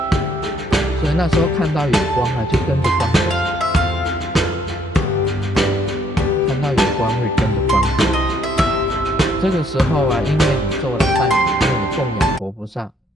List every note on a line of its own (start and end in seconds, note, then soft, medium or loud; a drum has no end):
0.00 0.14 C4 soft
0.00 0.13 E4 soft
0.00 0.12 C5 medium
0.00 0.69 E5 medium
0.11 0.55 D2 medium
0.11 0.43 D3 medium
0.11 0.43 G3 medium
0.11 0.43 D4 medium
0.11 0.43 G4 medium
0.11 0.41 A4 medium
0.11 kick loud
0.11 snare soft
0.42 0.71 D4 soft
0.42 0.72 G4 soft
0.42 0.72 A4 medium
0.42 snare soft
0.58 snare soft
0.71 1.24 C2 medium
0.71 1.02 G3 medium
0.71 1.02 D4 medium
0.71 1.10 G4 medium
0.71 1.02 G4 medium
0.71 1.11 A4 medium
0.71 1.11 D5 medium
0.71 kick medium
0.71 snare loud
0.71 hi-hat pedal medium
1.02 1.32 D4 soft
1.02 1.32 G4 medium
1.02 1.32 A4 medium
1.02 snare soft
1.32 1.84 D2 medium
1.32 1.62 D3 medium
1.32 1.63 G3 medium
1.32 1.63 D4 medium
1.32 1.62 G4 loud
1.32 1.61 A4 loud
1.32 kick loud
1.32 snare soft
1.62 2.53 D4 soft
1.62 2.54 G4 medium
1.62 2.53 A4 medium
1.62 snare soft
1.78 snare soft
1.93 2.45 E2 medium
1.93 2.32 G4 medium
1.93 2.32 A4 medium
1.93 2.32 D5 medium
1.93 2.81 A5 medium
1.93 kick medium
1.93 snare loud
1.93 hi-hat pedal medium
2.24 snare soft
2.52 3.40 F2 medium
2.52 2.83 F3 medium
2.52 2.84 C4 medium
2.52 2.83 F4 medium
2.52 2.81 A4 medium
2.52 kick loud
2.52 snare soft
2.82 3.13 C4 soft
2.82 3.14 F4 soft
2.82 3.13 A4 medium
2.82 2.98 C6 medium
2.82 snare soft
3.00 3.29 A5 medium
3.00 snare soft
3.13 3.74 F3 medium
3.13 3.74 C4 medium
3.13 3.53 F4 medium
3.13 3.74 F4 medium
3.13 3.53 A4 medium
3.13 3.75 A4 medium
3.13 3.53 C5 medium
3.13 kick medium
3.13 snare loud
3.13 hi-hat pedal medium
3.31 3.59 F5 medium
3.45 snare soft
3.61 3.74 E5 medium
3.74 4.26 E2 medium
3.74 4.05 C4 medium
3.74 4.05 F4 medium
3.74 4.03 A4 medium
3.74 4.93 F5 medium
3.74 kick loud
3.74 snare soft
4.04 4.96 C4 soft
4.04 4.96 F4 soft
4.04 4.95 A4 medium
4.04 snare soft
4.20 snare soft
4.34 4.87 F2 medium
4.34 4.73 F4 medium
4.34 4.74 A4 medium
4.34 4.74 B4 medium
4.34 kick medium
4.34 snare loud
4.34 hi-hat pedal medium
4.67 snare soft
4.95 5.26 G2 medium
4.95 5.82 G2 medium
4.95 5.25 D3 medium
4.95 5.26 G3 medium
4.95 5.26 B3 loud
4.95 5.25 D4 loud
4.95 5.23 G4 loud
4.95 kick loud
4.95 snare soft
5.25 5.55 B3 medium
5.25 5.56 D4 medium
5.25 5.56 G4 medium
5.25 snare soft
5.41 snare soft
5.55 5.86 G3 medium
5.55 5.86 B3 medium
5.55 5.95 D4 medium
5.55 5.87 D4 medium
5.55 5.95 G4 medium
5.55 5.85 G4 medium
5.55 5.95 B4 medium
5.55 kick medium
5.55 snare loud
5.55 hi-hat pedal medium
5.87 6.17 G3 soft
5.87 6.16 B3 soft
5.87 6.18 D4 soft
5.87 6.17 G4 soft
5.87 snare soft
6.17 7.03 D2 medium
6.17 6.47 G2 medium
6.17 6.47 D3 medium
6.17 6.47 G3 medium
6.17 6.46 B3 medium
6.17 6.45 D4 loud
6.17 6.44 G4 loud
6.17 kick loud
6.17 snare soft
6.45 7.09 G3 soft
6.45 7.07 B3 medium
6.45 7.07 D4 medium
6.45 7.06 G4 medium
6.45 snare soft
6.63 snare soft
6.76 7.16 D4 medium
6.76 7.16 G4 medium
6.76 7.17 B4 medium
6.76 7.66 A5 medium
6.76 kick medium
6.76 snare loud
6.76 hi-hat pedal medium
7.06 7.37 G3 soft
7.06 7.38 B3 soft
7.06 7.38 D4 medium
7.06 7.37 G4 soft
7.06 snare soft
7.37 8.24 C2 medium
7.37 7.68 C3 medium
7.37 7.68 G3 medium
7.37 7.68 C4 medium
7.37 7.67 E4 medium
7.37 7.66 G4 medium
7.37 kick loud
7.37 snare soft
7.67 7.98 C4 soft
7.67 7.98 E4 soft
7.67 7.98 G4 medium
7.67 7.82 C6 medium
7.67 snare soft
7.83 8.12 A5 medium
7.83 snare soft
7.97 8.28 G3 medium
7.97 8.29 C4 medium
7.97 8.37 E4 medium
7.97 8.29 E4 medium
7.97 8.37 G4 medium
7.97 8.27 G4 medium
7.97 8.37 C5 medium
7.97 kick medium
7.97 snare loud
7.97 hi-hat pedal medium
8.13 8.43 D#5 medium
8.28 8.57 C4 soft
8.28 8.57 E4 soft
8.28 8.58 G4 soft
8.28 snare soft
8.43 8.57 E5 medium
8.57 9.45 G1 medium
8.57 8.88 C3 medium
8.57 8.88 G3 medium
8.57 8.89 C4 medium
8.57 8.88 E4 medium
8.57 8.87 G4 medium
8.57 9.76 E5 loud
8.57 kick loud
8.57 snare soft
8.88 9.79 C4 soft
8.88 9.80 E4 soft
8.88 9.79 G4 medium
8.88 snare soft
9.05 snare soft
9.18 9.57 E4 medium
9.18 9.58 G4 medium
9.18 9.58 C5 medium
9.18 kick medium
9.18 snare loud
9.18 hi-hat pedal medium
9.50 snare soft
9.79 10.66 G1 medium
9.79 10.10 G2 medium
9.79 10.10 D3 medium
9.79 10.10 G3 medium
9.79 10.10 C4 medium
9.79 10.09 D4 loud
9.79 10.07 G4 loud
9.79 kick loud
9.79 snare soft
10.09 10.38 G3 soft
10.09 10.39 C4 medium
10.09 10.40 D4 medium
10.09 10.39 G4 medium
10.09 snare soft
10.25 snare soft
10.39 10.70 G3 medium
10.39 10.70 C4 medium
10.39 10.78 D4 medium
10.39 10.69 D4 medium
10.39 10.79 G4 medium
10.39 10.68 G4 medium
10.39 10.79 C5 medium
10.39 kick medium
10.39 snare loud
10.39 hi-hat pedal medium
10.69 10.99 G3 soft
10.69 11.00 C4 soft
10.69 11.00 D4 medium
10.69 11.00 G4 medium
10.69 snare soft
10.99 11.87 D2 medium
10.99 11.30 G2 medium
10.99 11.31 D3 medium
10.99 11.31 G3 medium
10.99 11.31 C4 medium
10.99 11.30 D4 medium
10.99 11.29 G4 medium
10.99 11.15 G5 medium
10.99 kick loud
10.99 snare soft
11.16 11.30 A5 medium
11.30 11.92 G3 soft
11.30 11.92 C4 soft
11.30 11.91 D4 soft
11.30 11.90 G4 medium
11.30 12.19 C6 loud
11.30 snare soft
11.46 snare soft
11.60 12.00 D4 medium
11.60 12.00 G4 medium
11.60 12.00 C5 medium
11.60 kick medium
11.60 snare loud
11.60 hi-hat pedal medium
11.91 12.20 G3 soft
11.91 12.21 C4 soft
11.91 12.20 D4 medium
11.91 12.21 G4 medium
11.91 snare soft
12.20 12.39 F1 medium
12.20 12.39 F3 medium
12.20 12.39 D4 medium
12.20 12.39 F4 medium
12.20 12.39 A4 medium
12.20 12.36 A5 medium
12.20 kick loud
12.20 snare soft